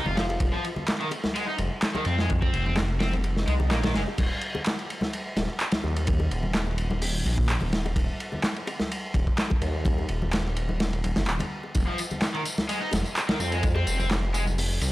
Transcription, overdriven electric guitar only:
0, 0, Header, 1, 2, 480
1, 0, Start_track
1, 0, Tempo, 472441
1, 412, Time_signature, 4, 2, 24, 8
1, 15154, End_track
2, 0, Start_track
2, 0, Title_t, "Overdriven electric guitar"
2, 0, Program_c, 0, 29
2, 59, Note_on_c, 0, 65, 80
2, 161, Note_off_c, 0, 65, 0
2, 171, Note_on_c, 0, 53, 77
2, 222, Note_off_c, 0, 53, 0
2, 539, Note_on_c, 0, 53, 78
2, 647, Note_off_c, 0, 53, 0
2, 1018, Note_on_c, 0, 51, 74
2, 1093, Note_off_c, 0, 51, 0
2, 1373, Note_on_c, 0, 56, 99
2, 1456, Note_off_c, 0, 56, 0
2, 1499, Note_on_c, 0, 63, 77
2, 1573, Note_off_c, 0, 63, 0
2, 1980, Note_on_c, 0, 51, 78
2, 2054, Note_off_c, 0, 51, 0
2, 2091, Note_on_c, 0, 60, 96
2, 2212, Note_off_c, 0, 60, 0
2, 2220, Note_on_c, 0, 56, 75
2, 2327, Note_off_c, 0, 56, 0
2, 2460, Note_on_c, 0, 60, 80
2, 2687, Note_off_c, 0, 60, 0
2, 2698, Note_on_c, 0, 60, 79
2, 2773, Note_off_c, 0, 60, 0
2, 3050, Note_on_c, 0, 60, 100
2, 3172, Note_off_c, 0, 60, 0
2, 3530, Note_on_c, 0, 56, 77
2, 3581, Note_off_c, 0, 56, 0
2, 3772, Note_on_c, 0, 58, 102
2, 3822, Note_off_c, 0, 58, 0
2, 3898, Note_on_c, 0, 51, 81
2, 3973, Note_off_c, 0, 51, 0
2, 4011, Note_on_c, 0, 56, 77
2, 4062, Note_off_c, 0, 56, 0
2, 12060, Note_on_c, 0, 53, 75
2, 12167, Note_off_c, 0, 53, 0
2, 12538, Note_on_c, 0, 51, 74
2, 12613, Note_off_c, 0, 51, 0
2, 12890, Note_on_c, 0, 56, 98
2, 12975, Note_off_c, 0, 56, 0
2, 13018, Note_on_c, 0, 63, 75
2, 13093, Note_off_c, 0, 63, 0
2, 13499, Note_on_c, 0, 51, 77
2, 13573, Note_off_c, 0, 51, 0
2, 13612, Note_on_c, 0, 60, 102
2, 13733, Note_off_c, 0, 60, 0
2, 13738, Note_on_c, 0, 56, 76
2, 13846, Note_off_c, 0, 56, 0
2, 13977, Note_on_c, 0, 60, 81
2, 14206, Note_off_c, 0, 60, 0
2, 14217, Note_on_c, 0, 60, 79
2, 14292, Note_off_c, 0, 60, 0
2, 14571, Note_on_c, 0, 56, 101
2, 14655, Note_off_c, 0, 56, 0
2, 15154, End_track
0, 0, End_of_file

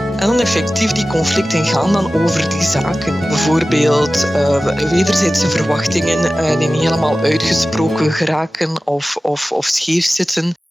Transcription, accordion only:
0, 0, Header, 1, 2, 480
1, 0, Start_track
1, 0, Key_signature, 3, "major"
1, 0, Tempo, 310398
1, 659, Time_signature, 6, 3, 24, 8
1, 14100, End_track
2, 0, Start_track
2, 0, Title_t, "Accordion"
2, 0, Program_c, 0, 21
2, 406, Note_on_c, 0, 71, 84
2, 645, Note_on_c, 0, 73, 118
2, 655, Note_off_c, 0, 71, 0
2, 1106, Note_off_c, 0, 73, 0
2, 1123, Note_on_c, 0, 76, 90
2, 1361, Note_on_c, 0, 78, 104
2, 1374, Note_off_c, 0, 76, 0
2, 1608, Note_off_c, 0, 78, 0
2, 1631, Note_on_c, 0, 78, 95
2, 1834, Note_off_c, 0, 78, 0
2, 1857, Note_on_c, 0, 78, 94
2, 2078, Note_on_c, 0, 76, 127
2, 2101, Note_off_c, 0, 78, 0
2, 2585, Note_on_c, 0, 71, 93
2, 2592, Note_off_c, 0, 76, 0
2, 2799, Note_on_c, 0, 73, 93
2, 2801, Note_off_c, 0, 71, 0
2, 3276, Note_on_c, 0, 71, 95
2, 3312, Note_off_c, 0, 73, 0
2, 3516, Note_on_c, 0, 73, 124
2, 3531, Note_off_c, 0, 71, 0
2, 4003, Note_on_c, 0, 76, 92
2, 4031, Note_off_c, 0, 73, 0
2, 4224, Note_on_c, 0, 78, 101
2, 4230, Note_off_c, 0, 76, 0
2, 4490, Note_on_c, 0, 73, 97
2, 4507, Note_off_c, 0, 78, 0
2, 4718, Note_off_c, 0, 73, 0
2, 4720, Note_on_c, 0, 76, 109
2, 4948, Note_off_c, 0, 76, 0
2, 4949, Note_on_c, 0, 78, 108
2, 5202, Note_on_c, 0, 80, 94
2, 5203, Note_off_c, 0, 78, 0
2, 5434, Note_off_c, 0, 80, 0
2, 5441, Note_on_c, 0, 78, 94
2, 5665, Note_on_c, 0, 76, 95
2, 5694, Note_off_c, 0, 78, 0
2, 6138, Note_on_c, 0, 71, 93
2, 6187, Note_off_c, 0, 76, 0
2, 6380, Note_on_c, 0, 73, 108
2, 6403, Note_off_c, 0, 71, 0
2, 6853, Note_off_c, 0, 73, 0
2, 6856, Note_on_c, 0, 76, 82
2, 7096, Note_on_c, 0, 78, 96
2, 7122, Note_off_c, 0, 76, 0
2, 7579, Note_off_c, 0, 78, 0
2, 7602, Note_on_c, 0, 78, 113
2, 7830, Note_off_c, 0, 78, 0
2, 7832, Note_on_c, 0, 74, 110
2, 8300, Note_off_c, 0, 74, 0
2, 8339, Note_on_c, 0, 71, 92
2, 8562, Note_on_c, 0, 73, 93
2, 8583, Note_off_c, 0, 71, 0
2, 9015, Note_off_c, 0, 73, 0
2, 9038, Note_on_c, 0, 73, 88
2, 9150, Note_off_c, 0, 73, 0
2, 9272, Note_on_c, 0, 74, 116
2, 9788, Note_on_c, 0, 76, 93
2, 9791, Note_off_c, 0, 74, 0
2, 10020, Note_on_c, 0, 74, 89
2, 10028, Note_off_c, 0, 76, 0
2, 10272, Note_on_c, 0, 73, 85
2, 10286, Note_off_c, 0, 74, 0
2, 10437, Note_off_c, 0, 73, 0
2, 10466, Note_on_c, 0, 73, 70
2, 10517, Note_off_c, 0, 73, 0
2, 10518, Note_on_c, 0, 71, 100
2, 10730, Note_off_c, 0, 71, 0
2, 10761, Note_on_c, 0, 73, 91
2, 11898, Note_off_c, 0, 73, 0
2, 12209, Note_on_c, 0, 73, 84
2, 12436, Note_off_c, 0, 73, 0
2, 14100, End_track
0, 0, End_of_file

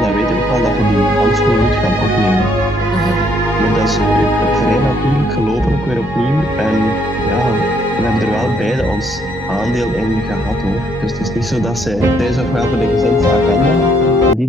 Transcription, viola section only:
0, 0, Header, 1, 2, 480
1, 0, Start_track
1, 0, Tempo, 800000
1, 1441, Time_signature, 4, 2, 24, 8
1, 8599, End_track
2, 0, Start_track
2, 0, Title_t, "Viola section"
2, 0, Program_c, 0, 48
2, 0, Note_on_c, 0, 59, 70
2, 0, Note_on_c, 0, 68, 69
2, 1418, Note_off_c, 0, 59, 0
2, 1418, Note_off_c, 0, 68, 0
2, 1443, Note_on_c, 0, 59, 77
2, 1443, Note_on_c, 0, 68, 74
2, 3338, Note_off_c, 0, 59, 0
2, 3338, Note_off_c, 0, 68, 0
2, 3360, Note_on_c, 0, 70, 66
2, 3362, Note_on_c, 0, 68, 68
2, 5257, Note_off_c, 0, 70, 0
2, 5258, Note_off_c, 0, 68, 0
2, 5283, Note_on_c, 0, 68, 43
2, 5284, Note_on_c, 0, 70, 42
2, 7058, Note_off_c, 0, 68, 0
2, 7059, Note_off_c, 0, 70, 0
2, 7208, Note_on_c, 0, 60, 67
2, 7316, Note_off_c, 0, 60, 0
2, 7332, Note_on_c, 0, 60, 41
2, 7378, Note_off_c, 0, 60, 0
2, 7453, Note_on_c, 0, 60, 41
2, 7499, Note_off_c, 0, 60, 0
2, 7571, Note_on_c, 0, 60, 57
2, 7678, Note_off_c, 0, 60, 0
2, 7689, Note_on_c, 0, 60, 45
2, 7736, Note_off_c, 0, 60, 0
2, 7812, Note_on_c, 0, 60, 45
2, 7858, Note_off_c, 0, 60, 0
2, 7930, Note_on_c, 0, 60, 60
2, 8038, Note_off_c, 0, 60, 0
2, 8047, Note_on_c, 0, 60, 48
2, 8094, Note_off_c, 0, 60, 0
2, 8165, Note_on_c, 0, 60, 68
2, 8275, Note_off_c, 0, 60, 0
2, 8284, Note_on_c, 0, 60, 50
2, 8331, Note_off_c, 0, 60, 0
2, 8405, Note_on_c, 0, 60, 50
2, 8452, Note_off_c, 0, 60, 0
2, 8527, Note_on_c, 0, 60, 61
2, 8599, Note_off_c, 0, 60, 0
2, 8599, End_track
0, 0, End_of_file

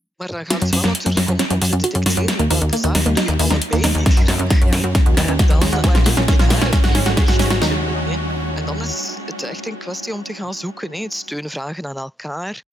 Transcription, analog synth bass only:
0, 0, Header, 1, 2, 480
1, 0, Start_track
1, 0, Tempo, 444444
1, 545, Time_signature, 4, 2, 24, 8
1, 12245, End_track
2, 0, Start_track
2, 0, Title_t, "Analog synth bass"
2, 0, Program_c, 0, 38
2, 665, Note_on_c, 0, 42, 78
2, 765, Note_off_c, 0, 42, 0
2, 785, Note_on_c, 0, 42, 92
2, 886, Note_off_c, 0, 42, 0
2, 906, Note_on_c, 0, 42, 90
2, 1006, Note_off_c, 0, 42, 0
2, 1145, Note_on_c, 0, 42, 84
2, 1245, Note_off_c, 0, 42, 0
2, 1265, Note_on_c, 0, 42, 93
2, 1365, Note_off_c, 0, 42, 0
2, 1385, Note_on_c, 0, 42, 87
2, 1485, Note_off_c, 0, 42, 0
2, 1625, Note_on_c, 0, 42, 84
2, 1725, Note_off_c, 0, 42, 0
2, 1745, Note_on_c, 0, 42, 93
2, 1846, Note_off_c, 0, 42, 0
2, 1865, Note_on_c, 0, 42, 86
2, 1965, Note_off_c, 0, 42, 0
2, 2105, Note_on_c, 0, 42, 85
2, 2206, Note_off_c, 0, 42, 0
2, 2225, Note_on_c, 0, 42, 92
2, 2325, Note_off_c, 0, 42, 0
2, 2346, Note_on_c, 0, 42, 95
2, 2446, Note_off_c, 0, 42, 0
2, 2586, Note_on_c, 0, 39, 80
2, 2686, Note_off_c, 0, 39, 0
2, 2705, Note_on_c, 0, 39, 96
2, 2805, Note_off_c, 0, 39, 0
2, 2825, Note_on_c, 0, 39, 88
2, 2925, Note_off_c, 0, 39, 0
2, 3065, Note_on_c, 0, 39, 87
2, 3165, Note_off_c, 0, 39, 0
2, 3185, Note_on_c, 0, 39, 98
2, 3286, Note_off_c, 0, 39, 0
2, 3305, Note_on_c, 0, 39, 88
2, 3406, Note_off_c, 0, 39, 0
2, 3546, Note_on_c, 0, 39, 81
2, 3646, Note_off_c, 0, 39, 0
2, 3665, Note_on_c, 0, 39, 96
2, 3766, Note_off_c, 0, 39, 0
2, 3786, Note_on_c, 0, 39, 92
2, 3886, Note_off_c, 0, 39, 0
2, 4025, Note_on_c, 0, 39, 85
2, 4125, Note_off_c, 0, 39, 0
2, 4145, Note_on_c, 0, 39, 88
2, 4245, Note_off_c, 0, 39, 0
2, 4266, Note_on_c, 0, 39, 96
2, 4366, Note_off_c, 0, 39, 0
2, 4505, Note_on_c, 0, 42, 83
2, 4606, Note_off_c, 0, 42, 0
2, 4625, Note_on_c, 0, 42, 98
2, 4726, Note_off_c, 0, 42, 0
2, 4745, Note_on_c, 0, 42, 90
2, 4846, Note_off_c, 0, 42, 0
2, 4985, Note_on_c, 0, 42, 86
2, 5085, Note_off_c, 0, 42, 0
2, 5105, Note_on_c, 0, 42, 98
2, 5205, Note_off_c, 0, 42, 0
2, 5224, Note_on_c, 0, 42, 88
2, 5325, Note_off_c, 0, 42, 0
2, 5465, Note_on_c, 0, 39, 85
2, 5565, Note_off_c, 0, 39, 0
2, 5585, Note_on_c, 0, 39, 99
2, 5685, Note_off_c, 0, 39, 0
2, 5705, Note_on_c, 0, 39, 91
2, 5805, Note_off_c, 0, 39, 0
2, 5944, Note_on_c, 0, 39, 89
2, 6045, Note_off_c, 0, 39, 0
2, 6064, Note_on_c, 0, 39, 94
2, 6165, Note_off_c, 0, 39, 0
2, 6184, Note_on_c, 0, 39, 94
2, 6285, Note_off_c, 0, 39, 0
2, 6424, Note_on_c, 0, 34, 86
2, 6525, Note_off_c, 0, 34, 0
2, 6544, Note_on_c, 0, 34, 102
2, 6645, Note_off_c, 0, 34, 0
2, 6664, Note_on_c, 0, 34, 94
2, 6765, Note_off_c, 0, 34, 0
2, 6905, Note_on_c, 0, 34, 88
2, 7005, Note_off_c, 0, 34, 0
2, 7024, Note_on_c, 0, 34, 101
2, 7125, Note_off_c, 0, 34, 0
2, 7144, Note_on_c, 0, 34, 91
2, 7245, Note_off_c, 0, 34, 0
2, 7385, Note_on_c, 0, 32, 83
2, 7485, Note_off_c, 0, 32, 0
2, 7504, Note_on_c, 0, 32, 100
2, 7605, Note_off_c, 0, 32, 0
2, 7624, Note_on_c, 0, 32, 94
2, 7725, Note_off_c, 0, 32, 0
2, 7865, Note_on_c, 0, 32, 91
2, 7965, Note_off_c, 0, 32, 0
2, 7985, Note_on_c, 0, 32, 90
2, 8085, Note_off_c, 0, 32, 0
2, 8105, Note_on_c, 0, 32, 96
2, 8206, Note_off_c, 0, 32, 0
2, 8226, Note_on_c, 0, 39, 93
2, 9622, Note_off_c, 0, 39, 0
2, 12245, End_track
0, 0, End_of_file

